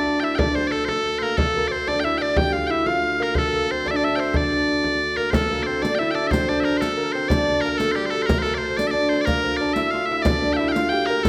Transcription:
Already playing: D2 D4 D5
0.06 frame drum
0.20 E4 E5 G5
0.24 E5
0.35 D5 G5, frame drum
0.39 D4
0.55 C4 C5, frame drum
0.67 A3 A4 D5
0.72 A4, frame drum
0.85 A4 C5, frame drum
0.89 A3
1.05 frame drum
1.19 A#3 C5
1.23 A#4
1.37 D2 A3 A4, frame drum
1.57 A#3
1.68 C4 D5
1.72 C5
1.87 D4 D5, frame drum
2.00 E5 G5
2.04 E4 E5, frame drum
2.18 D4 D5 G5
2.22 D5
2.37 G4 G5, frame drum
2.52 F4 F5
2.67 E4 E5 G5
2.71 E5
2.87 F4 F5, frame drum
3.03 frame drum
3.20 A#3 A#4
3.35 A3 A4 C5, frame drum
3.53 A#3
3.71 C4 C5
3.85 D4 D5, frame drum
3.90 E5
3.94 D4 D5
4.02 E5, frame drum
4.16 C4 G5
4.20 C5
4.34 D4 D5, frame drum
4.52 frame drum
4.84 frame drum
5.17 A#3 A#4, frame drum
5.31 D2 A4 C5, riq, frame drum
5.35 A3 A4
5.50 A#3
5.63 C5 D5
5.67 C4
5.82 D4 D5, riq, frame drum
5.95 E5 G5, frame drum
6.00 E4
6.11 D4 G5
6.15 D5
6.27 C5 E5, frame drum
6.33 C4 C5, riq
6.49 D4 D5
6.60 E5
6.64 A#4
6.77 A4 C5
6.82 A3 A4, riq, frame drum
6.96 A#3 A#4, frame drum
7.12 C4 C5
7.28 D4 D5, riq, frame drum
7.33 D5
7.61 A#3 A#4
7.77 A4, riq, frame drum
7.81 A3 A4
7.92 G3 G4 C5
7.97 G4
8.06 C5
8.10 A3 A4
8.15 A4
8.22 A#4 C5
8.29 A#3 A#4, riq, frame drum
8.39 A4 C5
8.46 A3, riq
8.54 C5 D5
8.63 C5
8.77 D4 D5, riq, frame drum
8.87 D5 E5
8.93 D4 D5, frame drum
9.09 C4 C5, frame drum
9.21 D5
9.25 D2 A#3 A#4, riq, frame drum
9.43 C4
9.57 D5
9.61 D4
9.73 E4 E5, riq, frame drum
9.91 F4 F5, frame drum
10.06 E5
10.11 E4 E5
10.22 D5, riq, frame drum
10.27 D4 D5
10.43 D5
10.53 E5 F5 G5
10.59 E4 E5
10.68 F5 G5
10.75 F4 F5, riq, frame drum
10.89 G4 G5, frame drum
11.06 A#3 A#4
11.10 A#4
11.23 A3 A4, riq, frame drum

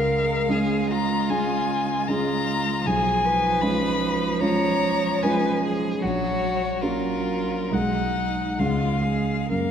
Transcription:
Already playing: C#2 G#3 A#4 F5
0.49 G#3 C#4 G#4
0.89 F4 A#5
1.29 G#3 C#4 G#4 G#5
2.08 G#3 C#4 F4 G#4 A#5
2.84 B1 F3 G#4 G#5
3.24 B4
3.61 G#3 C#4 F4 B5
4.41 G#3 C#4 F4 C#5 A#5
5.23 G#3 C#4 F4 B4 G#5
5.63 G#4
6.01 A#1 F#3 F#4 C#5
6.81 F#3 A#3 C#4 F4 F#4 A#4
7.71 B1 G#3 D#4 G#4 F#5
8.58 C#2 G#3 C#4 F4 G#4 F5
9.03 G#4
9.50 F#2 A#3 A#4 F5

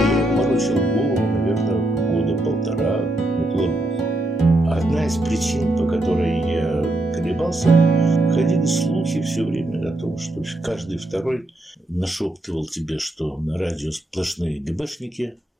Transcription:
Already playing: A1 A2 A3 B3 C#4 E4 F#4 B4
0.36 C#4
0.76 E4
1.16 A2
1.56 B3
1.97 C#4
2.38 B3
2.78 C#4
3.18 B3
3.58 E4
3.99 C#4
4.39 E2
4.81 A3
5.22 B3
5.62 A3
6.02 B3
6.43 A3
6.83 E4
7.23 B3
7.61 A2 E3
7.66 B3 C#4 E4

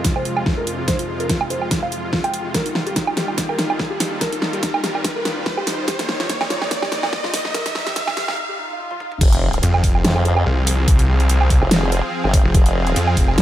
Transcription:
Already playing: F2 C3 G#3 F4, riser
0.04 F4, kick, snare, closed hi-hat
0.16 C5, low woodblock
0.25 F4, closed hi-hat
0.37 low woodblock
0.46 F4, kick, snare
0.57 A#4
0.67 F4, closed hi-hat
0.78 F4
0.88 C5, kick, snare, closed hi-hat
0.99 F4, closed hi-hat
1.09 F4
1.20 A#4, closed hi-hat
1.29 F4, kick, snare, closed hi-hat
1.41 low woodblock
1.50 C5, closed hi-hat
1.62 F4, low woodblock
1.71 F4, kick, snare, closed hi-hat
1.82 F5
1.92 F4, closed hi-hat
2.03 F4
2.13 F4, kick, snare
2.24 G5, closed hi-hat, low woodblock
2.34 F4, closed hi-hat
2.45 F4
2.54 D#2 D#3 G3 A#4, kick, snare, closed hi-hat
2.66 D#4, closed hi-hat
2.75 D#4, snare
2.87 G4, closed hi-hat
2.96 D#4, kick, snare, closed hi-hat
3.07 D#4, low woodblock
3.17 G4, snare, closed hi-hat
3.28 D#4, low woodblock
3.38 D#4, kick, snare, closed hi-hat
3.49 A#4, low woodblock
3.59 D#4, snare, closed hi-hat
3.70 D#4, low woodblock
3.79 D#4, kick, snare
3.90 G4
4.00 D#4, snare, open hi-hat
4.12 D#4
4.21 A#4, kick, snare, closed hi-hat
4.32 D#4, closed hi-hat
4.42 D#4, snare
4.53 G4, closed hi-hat
4.63 D#4, kick, snare, closed hi-hat
4.74 D#4, low woodblock
4.84 G4, snare, closed hi-hat
4.95 D#4, low woodblock
5.04 D#4, kick, snare, closed hi-hat
5.16 A#4
5.25 D#4, snare, closed hi-hat
5.37 D#4
5.46 D#4, kick, snare
5.57 G4, low woodblock
5.67 D#4, snare, open hi-hat
5.78 D#4
5.88 D#4 G4, kick, snare, closed hi-hat
5.99 A#3, snare, closed hi-hat
6.09 A#3, snare
6.20 F4, snare, closed hi-hat
6.29 A#3, kick, snare, closed hi-hat
6.41 A#3, snare, low woodblock
6.50 F4, snare, closed hi-hat
6.62 A#3, snare, low woodblock
6.71 A#3, kick, snare, closed hi-hat
6.82 G4, snare, low woodblock
6.92 A#3, snare, closed hi-hat
7.03 A#3, snare, low woodblock
7.13 A#3, kick, snare
7.24 F4, snare
7.34 A#3, snare, open hi-hat
7.45 A#3, snare
7.54 A#4, kick, snare, closed hi-hat
7.66 D#4, snare, closed hi-hat
7.75 D#4, snare
7.87 G4, snare, closed hi-hat
7.96 D#4, kick, snare, closed hi-hat
8.07 D#4, snare, low woodblock
8.17 G4, snare, open hi-hat
8.28 D#4, snare, low woodblock
8.38 D#4, swell
8.49 G4
8.59 D#4
8.70 D#4
8.80 D#4
8.91 F4, high tom
9.00 D#4, mid tom
9.12 D#4, mid tom
9.21 F1 F3 C4 G#4 F5, kick, closed hi-hat, crash, impact
9.33 closed hi-hat
9.53 closed hi-hat
9.63 F2, closed hi-hat
9.74 low woodblock
9.84 F1, kick, open hi-hat
9.95 low woodblock
10.05 F2, snare, closed hi-hat
10.16 low woodblock
10.25 closed hi-hat
10.37 low woodblock
10.46 C2
10.67 open hi-hat
10.88 kick, closed hi-hat
10.99 closed hi-hat
11.20 closed hi-hat
11.29 C2, closed hi-hat
11.41 low woodblock
11.50 kick, open hi-hat
11.62 F1, low woodblock
11.71 snare, closed hi-hat
11.92 closed hi-hat
12.24 G1, low woodblock
12.34 kick, open hi-hat
12.45 F1
12.54 F1, kick, closed hi-hat
12.66 closed hi-hat
12.87 closed hi-hat
12.96 F2, closed hi-hat
13.07 low woodblock
13.17 F1, kick, open hi-hat
13.28 low woodblock
13.38 F2, snare, closed hi-hat

